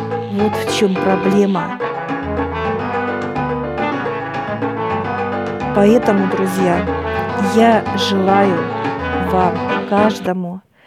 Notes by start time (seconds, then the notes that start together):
Already playing: A2 E3 A3 C#4
0.10 cowbell, high conga, low agogo, long guiro
0.25 high conga
0.39 G2 G#4 G#5, cowbell, high conga, low timbale, low agogo, short guiro, claves
0.53 A4 C#5 E5 A5, cowbell, high conga, short guiro
0.67 G1 F4 G4 B4, cowbell, high conga, high timbale, long guiro, claves
0.95 G1 F4 G4 B4, cowbell, high conga, high timbale, long guiro, claves
1.09 G1 F4 G4 B4, cowbell, high conga, high timbale, long guiro, claves
1.23 G1 F4 G4 B4, cowbell, high conga, high timbale, long guiro, claves
1.53 B3 D4
1.67 G3 B3
1.80 C#3 E3 A3 C#4 C#5, cowbell, high conga
1.94 C#3 E3, high conga, low agogo
2.08 C#3 C#4 C#5, cowbell, high conga, low timbale, low agogo, claves
2.22 E2 E3 G#3, cowbell, high conga
2.36 C#3 E3 A3 C#4 C#5, cowbell, high conga, low agogo
2.51 E3 F#3 A3 E4 A4, high conga
2.64 G2, cowbell, high conga, low timbale, low agogo, claves
2.79 B2 G3 B3 B4, cowbell, high conga
2.93 cowbell, high conga, low agogo, claves
3.07 D3 D4 F4, cowbell, high conga, low agogo
3.21 cowbell, high conga, low timbale
3.35 D2 B2 B3 B4, high conga, low conga, low agogo, claves
3.49 cowbell
3.63 D3 D4 F4, high conga
3.77 A1 B3 D4, cowbell, high conga, low timbale, low agogo, claves
3.91 C#3 G3 B3 C#4 C#5
4.05 C#3 E3 A3 C#4 C#5, cowbell, high conga
4.20 C#3 E3, high conga, low agogo
4.34 C#3 C#4 C#5, cowbell, high conga, low timbale, low agogo, claves
4.47 A2 E3 G#3, cowbell
4.62 C#3 E3 A3 C#4 C#5, cowbell, high conga, low agogo
4.76 E3 F#3 A3 E4 A4, high conga
4.90 G2, cowbell, high conga, low timbale, low agogo, claves
5.04 B2 G3 B3 B4, cowbell, high conga
5.18 cowbell, high conga, low agogo, claves
5.32 D3 D4 F4, cowbell, high conga, low agogo
5.46 cowbell, high conga, low timbale
5.60 D2 B2 B3 B4, high conga, low conga, low agogo, claves
5.75 cowbell
5.88 B1 D3 D4 F4, high conga
6.02 A1 B3 D4, cowbell, high conga, low timbale, low agogo, claves
6.17 C#3 G3 B3 C#4 C#5
6.30 C#3 E3 A3 C#4 C#5, cowbell, high conga, long guiro
6.45 C#3 E3, high conga, low agogo
6.59 C#3 C#4 C#5, cowbell, high conga, low timbale, low agogo, short guiro, claves
6.72 E2 E3 G#3, cowbell, high conga, short guiro
6.87 C#3 E3 A3 C#4 C#5, cowbell, high conga, low agogo, long guiro
7.01 E3 F#3 A3 E4 A4, high conga
7.15 G2, cowbell, high conga, low timbale, low agogo, short guiro, claves
7.29 B2 G3 B3 B4, cowbell, high conga, short guiro
7.43 cowbell, high conga, low agogo, long guiro, claves
7.57 D3 D4 F4, cowbell, high conga, low agogo
7.72 cowbell, high conga, low timbale, short guiro
7.85 G2 B2 B3 B4, high conga, low conga, low agogo, short guiro, claves
8.00 cowbell, high conga, long guiro
8.14 D3 D4 F4, high conga
8.27 A2 B3 D4, cowbell, high conga, low timbale, low agogo, short guiro, claves
8.42 C#3 E3 B3 C#4 C#5, short guiro
8.56 C#3 C#4 C#5, cowbell, high conga, long guiro
8.70 F#3 A3, high conga, low agogo
8.84 C#3 C#4 C#5, cowbell, high conga, low timbale, low agogo, short guiro, claves
8.98 E2 G#3 B3, cowbell, high conga, short guiro
9.13 C#3 C#4 C#5, cowbell, low agogo, long guiro
9.26 E3 F#3 A3 E4 A4, high conga
9.40 G2 E3 B3, cowbell, high conga, low timbale, low agogo, short guiro, claves
9.54 B2 F#3 A3 B3 B4, cowbell, high conga, short guiro
9.68 G1 F3 G3 B3 D4, cowbell, low conga, high timbale, long guiro, claves
9.97 G1 F3 G3 B3 D4, cowbell, low conga, high timbale, long guiro, claves